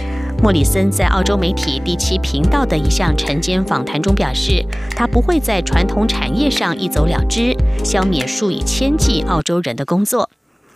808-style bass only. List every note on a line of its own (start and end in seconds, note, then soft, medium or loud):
0.00 0.37 C2 loud
0.39 1.00 G2 loud
1.02 1.99 C2 loud
2.03 2.43 C2 loud
2.44 2.84 G#1 loud
2.85 3.64 G#1 loud
4.09 4.48 G#1 loud
4.49 5.10 G#1 loud
5.13 5.71 G#1 medium
5.73 6.52 G#1 loud
6.96 7.57 G#1 loud
7.59 8.17 G#1 loud
8.61 9.00 G#1 loud
9.02 9.40 G#1 loud